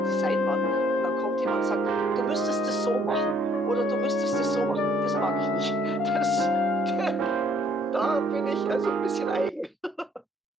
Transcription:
Already playing: G3 C#4 D#4 F4 C5
0.63 A#3 C#4 E4 G4 C5
1.45 G#3 D#4 F4 G4 A#4
1.86 G#3 D#4 F4 G4 C5
2.31 D#5
3.08 G#3 C#4 D#4 F4 C#5
3.13 D#5
3.54 C#5
4.32 D3 G#3 C#4 D4 F#4 A#4
4.77 D5
5.13 D3 G#3 C#4 D4 F#4 G#4
5.18 E5
6.00 F5
6.37 G3 C#4 D#4 F4 C5
7.19 A#3 C#4 E4 G4 C5
8.01 G#3 D#4 F4 G4 A#4
8.44 C4 G4
8.66 D#4 G#4
8.84 F4 G#4 A#4
9.26 G4 C5

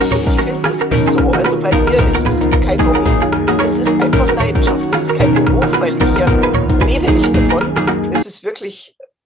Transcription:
Already playing: D#3 C#4 F#4
0.00 F#4 A#4, shaker
0.11 A#4 C#5, low bongo, low conga, shaker
0.26 F#3 C#4 D#4 A#4, kick, shaker
0.37 F#4 A#4, high bongo, shaker
0.54 shaker
0.64 F4 G#4, cross-stick, low bongo, shaker
0.80 F#4 A#4, shaker
0.91 B2 F3 A#3 C#4 D#4 F4 A#4, low conga, shaker
1.06 F4 G#4, shaker
1.18 kick, cross-stick, high bongo, shaker
1.33 D#4 F#4, cross-stick, low bongo, shaker
1.44 F#4 B4, cross-stick, high bongo, shaker
1.61 shaker
1.72 C#2 F3 A#3 B3 D#4 F4 A#4, kick, shaker
1.87 cross-stick, shaker
1.98 C#2 F3 B3 D#4 A#4, kick, cross-stick, low conga, shaker
2.15 F#4 A#4, shaker
2.25 G#4 B4, low bongo, low conga, shaker
2.41 C#2 F3 B3 D#4 A#4, shaker
2.52 F4 A#4, kick, high bongo, shaker
2.69 shaker
2.79 F#2 F#3 A#3 D#4 G#4, kick, low bongo, shaker
2.94 F#4 A#4, shaker
3.05 F#3 A#3 D#4 G#4, kick, low conga, shaker
3.21 F4 G#4, shaker
3.32 cross-stick, high bongo, shaker
3.48 F#3 A#3 D#4 F#4 G#4, cross-stick, low bongo, shaker
3.59 A#4 C#5, cross-stick, high bongo, shaker
3.75 shaker
3.86 F#3 A#3 D#4 F#4 G#4 A#4, shaker
4.02 cross-stick, shaker
4.13 F#3 C#4 D#4 F#4 A#4, kick, cross-stick, low conga, shaker
4.29 F#4 A#4, shaker
4.39 A#4 C#5, low bongo, low conga, shaker
4.55 F#3 C#4 D#4 A#4, kick, shaker
4.66 F#4 A#4, high bongo, shaker
4.83 shaker
4.93 F4 G#4, cross-stick, low bongo, shaker
5.08 F#4 A#4, shaker
5.20 B2 F3 A#3 C#4 D#4 F4 A#4, low conga, shaker
5.35 F4 G#4, shaker
5.47 kick, cross-stick, high bongo, shaker
5.62 D#4 F#4, cross-stick, low bongo, shaker
5.73 F#4 B4, cross-stick, high bongo, shaker
5.89 shaker
6.00 C#2 F3 B3 D#4 F4 A#4, kick, shaker
6.16 cross-stick, shaker
6.27 C#2 F3 B3 D#4 A#4, kick, cross-stick, low conga, shaker
6.43 G#4 B4, shaker
6.54 A#4 C#5, low bongo, low conga, shaker
6.69 C#2 F3 B3 D#4 A#4, kick, shaker
6.80 G#4 B4, kick, high bongo, shaker
6.97 shaker
7.07 F#2 F#3 A#3 D#4 G#4, kick, high bongo, low bongo, shaker
7.23 F#4 A#4, shaker
7.34 F#3 A#3 D#4 G#4, kick, low conga, shaker
7.49 F#4 A#4, shaker
7.61 cross-stick, high bongo, shaker
7.76 F#3 A#3 D#4 F4 G#4, cross-stick, low bongo, shaker
7.87 D#4 F#4, cross-stick, high bongo, shaker
8.04 shaker
8.14 F#3 A#3 D#4 F4 G#4, shaker

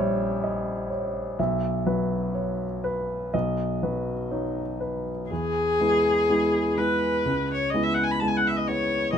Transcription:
Already playing: A#1 E5
0.00 G3 C#5
0.44 D#5
0.90 C#5
1.39 B1 E5
1.86 F#3 B4
2.35 C#5
2.84 B4
3.34 B1 D#5
3.83 F#3 B4
4.31 D#4 C#5
4.80 B4
5.30 E2 G#4
5.80 G#3 B3 E4
6.29 G#3 B3 E4
6.77 G#3 B3 E4 B4
7.25 C#2
7.54 C#5
7.70 D#5
7.74 G#3 B3 E4
7.83 E5
7.94 F#5
8.03 G#5
8.11 B5
8.20 G#3 B3 E4 A5
8.28 G#5
8.37 F#5
8.47 E5
8.56 D#5
8.67 G#3 B3 E4 C#5
9.13 B1 D#5

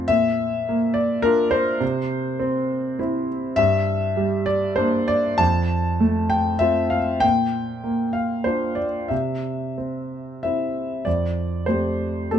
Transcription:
Already playing: F2 A3 C4 F4
0.08 A#2 E5
0.69 A#3
0.94 D5
1.22 D4 F4 A#4
1.51 C5
1.80 C3
2.39 C4
2.99 C4 E4
3.56 G2 E5
4.17 G3
4.46 D5
4.76 A#3 D4 C5
5.08 D5
5.38 F2 A5
6.00 A3
6.30 G5
6.59 C4 F4 E5
6.90 F5
7.20 A#2 G5
7.84 A#3
8.13 F5
8.44 D4 F4 C5
8.75 D5
9.08 C3 E5
9.78 C4
10.43 C4 E4 E5
11.05 F2 D5
11.66 A3 C4 G4 C5
12.31 A3 C4 G4 A4

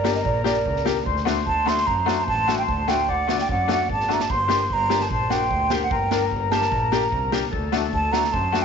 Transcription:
Already playing: A#4 D5
0.04 A#3 D4 G4, snare
0.15 D#5, snare
0.25 A#1 D5, kick
0.44 A#3 D4 G4 D5, snare
0.66 C#2, kick
0.76 snare
0.85 A#3 D4 G4, snare
1.05 D2 C5, kick
1.16 snare
1.25 A3 D4 F#4, snare
1.47 D2 A5, kick
1.66 A3 D4 F#4 C6, snare
1.78 snare
1.87 F#2 A#5, kick
2.06 A3 D4 F#4, snare
2.18 A#5
2.23 A5
2.28 A1, kick
2.47 A3 D4 F#4, snare
2.58 G5
2.67 D2 A5, kick
2.88 A3 D4 F#4 G5, snare
3.09 D2 D5 F#5, kick
3.27 A3 D4 F#4, snare
3.39 G5, snare
3.49 F#2 F#5, kick
3.68 A3 D4 F#4 F#5, snare
3.88 G#1 D5, kick
3.92 A5
4.00 snare
4.08 A3 D4 F#4, snare
4.13 A#5
4.20 A5, snare
4.29 G1 C5 C6, kick
4.48 A#3 D4 G4, snare
4.70 G1 A#5, kick
4.89 A#3 D4 G4, snare
5.00 A5, snare
5.10 A#1 A5, kick
5.30 A#3 D4 F#4 G5, snare
5.50 D2, kick
5.70 A#3 D4 G4, snare
5.83 F#5
5.91 G1 A#4 G5, kick
6.11 A#3 D4 A#4, snare
6.32 G1, kick
6.51 A#3 D4 G4 A5, snare
6.62 snare
6.72 A#1, kick
6.92 A#3 D4 G4 A#5, snare
7.12 C2, kick
7.32 A#3 D4 G4, snare
7.52 D2 A4, kick
7.72 A3 D4 F#4, snare
7.93 D2 A5, kick
8.12 A3 D4 F#4 A#5, snare
8.24 snare
8.33 F#2 C5 A5, kick
8.52 A3 D4 F#4, snare

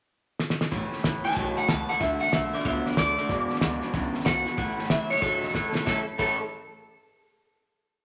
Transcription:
0.39 snare
0.50 snare
0.61 snare
0.71 A1 A2 E3 A3 C#4 E4, kick, snare
0.91 A3 C#4 E4, snare
0.98 E3, snare
1.03 A1 A2 A3 C#4 E4, kick, snare, hi-hat pedal
1.23 A2 E3 A3 C#4 E4 A5, muted upright bass stroke, snare
1.31 A2, snare
1.35 B1 E3 F#3 A3 C#4 E4, kick, snare
1.55 A3 C#4 E4 F#5, snare
1.67 C#2 A2 E3 A3 C#4 E4 A5, kick, snare, hi-hat pedal
1.88 A2 E3 A3 C#4 E4 F#5, muted upright bass stroke, snare
2.00 D2 D3 A3 D4 F#4 E5, kick, snare
2.20 A3 D4 F#4 F#5, muted upright bass stroke, snare
2.27 snare
2.32 B1 D3 A3 D4 F#4 E5, kick, snare, hi-hat pedal
2.53 D3 A3 D4 F#4 D5, muted upright bass stroke, snare
2.60 snare
2.65 C#2 D3 A3 B3 D4 F#4 E5, kick, snare
2.85 A3 D4 F#4 D5, muted upright bass stroke, snare
2.92 snare
2.96 D2 D3 A3 D4 F#4 D5, kick, snare, hi-hat pedal
3.17 D3 A3 D4 F#4, muted upright bass stroke, snare
3.29 E2 B2 E3 G#3 D4 E4, kick, snare
3.49 E3 G#3 D4 E4, snare
3.56 snare
3.60 D2 E2 B2 E3 G#3 D4 E4, kick, snare, hi-hat pedal
3.81 E2 B2 E3 G#3 D4 E4, muted upright bass stroke, snare
3.94 C#2 E2 B2 C#3 E3 G#3 D4 E4, kick, snare
4.13 E3 G#3 D4 E4, muted upright bass stroke, snare
4.20 snare
4.25 B1 E2 B2 E3 G#3 D4 E4 F#5, kick, snare, hi-hat pedal
4.45 E2 B2 E3 G#3 D4 E4, snare
4.57 A1 A2 E3 A3 C#4 E4, kick, snare
4.77 A3 C#4 E4, snare
4.84 E3, snare
4.89 A2 A3 C#4 E4 E5, kick, snare, hi-hat pedal
5.09 A2 E3 A3 C#4 E4 C#5, muted upright bass stroke, snare
5.17 A2, snare
5.21 E1 E3 F#3 A3 C#4 E4 A4, kick, snare
5.41 A3 C#4 E4, snare
5.49 snare
5.53 A2 E3 A3 C#4 E4, kick, snare, hi-hat pedal
5.74 A2 E3 A3 C#4 E4, muted upright bass stroke, snare
5.86 A2 E3 A3 C#4 E4 A4, kick, snare
6.18 A2 E3 A3 C#4 E4 A4, kick, crash

